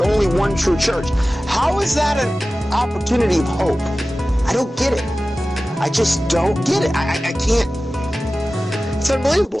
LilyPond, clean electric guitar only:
\new Staff \with { instrumentName = "Clean electric guitar" } { \time 4/4 \key cis \minor \tempo 4 = 152 <gis gis'>8 <fis fis'>8 <e e'>8 <gis gis'>8 r8 <b b'>4. | <b b'>8 <a a'>8 <gis gis'>8 <fis fis'>8 <gis gis'>4 <gis gis'>4 | <gis gis'>8 <fis fis'>8 <e e'>8 <gis gis'>8 r8 <b b'>4. | <b b'>8 <a a'>8 <gis gis'>8 <fis fis'>4 <e e'>8 <e e'>4 |
<gis gis'>8 <fis fis'>8 <e e'>8 <gis gis'>8 r8 <b b'>4. | <b b'>8 <a a'>8 <gis gis'>8 <fis fis'>8 <gis gis'>4 <gis gis'>4 | }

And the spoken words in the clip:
only one true church. How is that an opportunity of hope? I don't get it. I just don't get it. I, I, I can't. It's unbelievable.